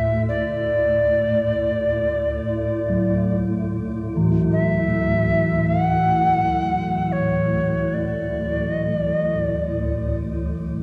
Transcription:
Already playing: D2 A2 A3 E5
0.29 D5
2.90 F#3
4.17 E3
4.52 E5
5.67 F#5
7.12 C#5
7.94 D5
8.62 D2 A2
8.73 D#5
8.95 D5
9.18 D#5
9.39 D5

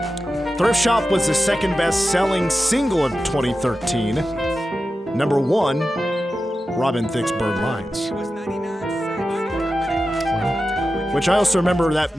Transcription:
Already playing: F3 F4 F5
0.27 D3 D4 D5
0.46 A#4
0.63 F3 F4 A#4 F5
0.90 B4
0.98 D4 C5 D5 D6
1.16 G3 G4 G5
1.51 D#3 D#4 A#4 D#5
1.72 G4
1.87 G3 G4 G5
2.08 A4
2.23 D#4 D#5 D#6
2.41 C4 C5 C6
2.76 A3 A4 A5
2.95 A4
3.12 F3 F4 G4 F5
3.47 A3 A4 C5
3.82 F3 F4 F5
4.18 E3 E4 E5
4.35 E3 E4 C5 E5
4.56 A#4
4.72 G3 G4 A#4
5.06 E3 E4 E5
5.25 G3 G4 A4
5.61 A3 A4 C5
5.80 D5
5.96 F3 F4 C5 F5
6.32 A3 A4 C5
6.68 F3 F4 F5
7.03 E3 E4 E5
7.21 E3 E4 C#5 E5
7.40 B4
7.56 G#3 G#4 B4
7.92 E3 E4 E5
8.11 G#3 G#4 B4
8.47 G3 G4 A4
8.81 E3 E4 A#4 E5
9.01 A4
9.17 G3 G4 A4
9.36 A4
9.47 C5
9.52 E3 E4 E5
9.59 E5
9.71 G5
9.88 E3 E4 E5 F5
10.06 E3 E4 E5
10.25 G5
10.41 G3 G4 A#4 F5
10.59 F#5
10.76 E3 E4 E5 G5
10.94 G3 G4 A#4
11.29 A3 A4 C5
11.65 F3 F4 F5

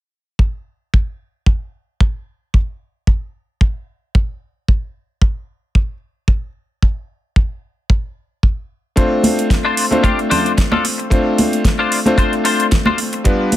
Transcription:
0.39 kick
0.94 kick
1.46 kick
2.00 kick
2.54 kick
3.07 kick
3.61 kick
4.15 kick
4.68 kick
5.22 kick
5.75 kick
6.28 kick
6.82 kick
7.36 kick
7.90 kick
8.43 kick
8.96 A3 C4 D4 F4 C5, kick, closed hi-hat
9.24 open hi-hat, high conga
9.39 closed hi-hat
9.50 kick, snare, closed hi-hat
9.65 D4 F4 C5
9.77 open hi-hat
9.91 A3 C4 D4 F4 C5, high conga
10.03 D4 F4 G4, kick, closed hi-hat
10.19 closed hi-hat
10.30 D4 F4 C5, open hi-hat, low conga
10.46 closed hi-hat
10.58 kick, snare, closed hi-hat
10.72 D4 F4 A4, high conga
10.85 open hi-hat
10.98 muted clean electric guitar stroke, closed hi-hat
11.10 A3 C4 D4 F4 C5, kick, closed hi-hat
11.38 open hi-hat, high conga
11.53 closed hi-hat
11.65 kick, snare, closed hi-hat
11.79 D4 F4 C5
11.92 open hi-hat
12.06 A3 C4 D4 F4 C5, closed hi-hat, high conga
12.18 D4 F4 C5, kick, closed hi-hat
12.33 closed hi-hat
12.45 D4 F4 C5, open hi-hat
12.60 closed hi-hat
12.72 kick, snare, closed hi-hat
12.86 D4 F4 C5, high conga
12.98 open hi-hat
13.13 muted clean electric guitar stroke, closed hi-hat
13.24 G3 B3 D4 F4 B4, kick, closed hi-hat
13.52 open hi-hat, high conga

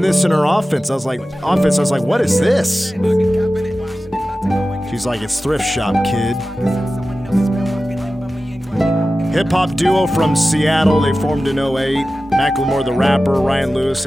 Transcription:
0.00 D3 F#3
0.06 D4 D5
1.18 C#5
1.47 D3 F#3
1.53 D4 D5
2.21 F#2 A3
2.29 D4 B4
2.94 F#2 A3
2.98 D4 B4
3.04 A4
4.13 A5
4.42 G2 B3
4.48 D4 G5
5.59 F#5
5.85 G2 B3
5.91 D4 G5
6.57 B2 G3
6.64 D4 E5
7.29 B2 G3
7.34 D4 D5
8.72 A2 E3
8.78 C#4 E5
9.85 G5
10.12 A2 E3
10.18 C#4 A5
10.82 G2 A3
10.88 C#4 B5
11.95 A5
12.32 G5
12.68 E5
12.96 F#2 A3
13.01 D4 D5

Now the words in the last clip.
this in her offense. I was like, offense. I was like, what is this? She's like, it's Thrift Shop, kid. Hip hop duo from Seattle. They formed in 08. Macklemore, the rapper, Ryan Lewis,